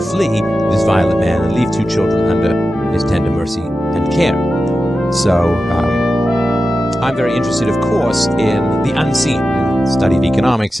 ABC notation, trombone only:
X:1
M:4/4
L:1/8
Q:1/4=69
K:Aphr
V:1 name="Trombone" clef=bass
G,4 G,2 G, z | F,4 G,4 | G,2 G,2 G,4 |]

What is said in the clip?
flee this violent man and leave two children under his tender mercy and care. So, um, I'm very interested, of course, in the unseen. Right? The study of economics